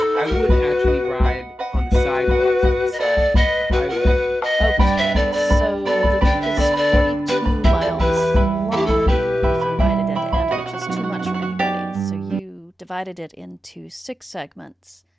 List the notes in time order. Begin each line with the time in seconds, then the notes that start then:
Already playing: D#4 A4 B4 D#5 F#5
0.15 B4 D#5 F#5
0.26 G4 A#4
0.31 F#4 D#5 F#5, bombo low
0.44 B4
0.49 B4 D#5 F#5, bombo low
0.84 B4 D#5 F#5, bombo low
1.04 D#5 F#5
1.20 B4, bombo low
1.24 D#5 F#5
1.59 B4 D#5 F#5
1.74 F#5, bombo low
1.78 D#5
1.91 F#4 B4 D#5 F#5, bombo low
2.28 B4 D#5 F#5, bombo low
2.47 D#5 F#5
2.63 B4 D#5 F#5, bombo low
2.92 B4 D#5
2.99 A4 B4 D5 D#5 F#5
3.17 D#5 F#5, bombo low
3.34 B4 D#5 F#5, bombo low
3.70 F#4 B4 D#5 F#5, bombo low
3.89 F#4 B4 D#5 F#5
4.05 B4 D#5 F#5, bombo low
4.41 B4 D#5 F#5, bombo rim
4.47 B4
4.60 D#5 F#5, bombo low
4.77 G2 G4 B4 D5 G5 B5, bombo low
4.81 D5
4.97 B4 E5
5.14 B3 A4 B4 D5 G5 B5, bombo low
5.33 A4 B4 D5 B5
5.49 D4 B4 D5 G5 B5, bombo low
5.85 B3 A4 B4 D5 G5 B5
6.03 B4 D5 B5, bombo low
6.21 D3 G4 B4 D5 G5 B5, bombo low
6.42 B4 E5
6.56 B3 A4 B4 D5 G5 B5, bombo low
6.74 A4 B4 D5 B5
6.92 D4 B4 D5 G5 B5, bombo low
7.28 B3 G4 B4 D5 G5 B5
7.45 B4 D5 B5, bombo low
7.64 E2 E4 G4 B4 E5 G5 B5, bombo low
7.82 A4 D5
7.99 E3 E4 G4 B4 E5 G5 B5, bombo low
8.17 E4 E5 B5
8.34 G3 E4 E5 G5 B5, bombo low
8.71 E3 E4 A4 E5 G5 B5
8.75 E4 G4
8.81 D4
8.86 E4 A4 B5, bombo low
8.90 E4 E5
9.06 B2 E4 G4 B4 E5 G5 B5, bombo low
9.11 G4
9.42 E3 E4 E5 G5 B5, bombo low
9.62 E4 E5 B5
9.79 G3 E4 E5 G5 B5, bombo low
10.15 E3 E4 E5 G5 B5
10.32 E4 E5 B5, bombo low
10.51 B2 F#4 D#5
10.66 F#4
10.74 F#4
10.81 F#4
10.88 F#3 B3 D#4 F#4
10.97 F#4
11.03 F#4
11.12 F#4
11.19 F#2 F#4
11.26 F#4
11.34 F#4
11.42 F#4
11.59 B3 D#4 F#4 G4 D5
11.94 G2
12.30 G3 B3 D4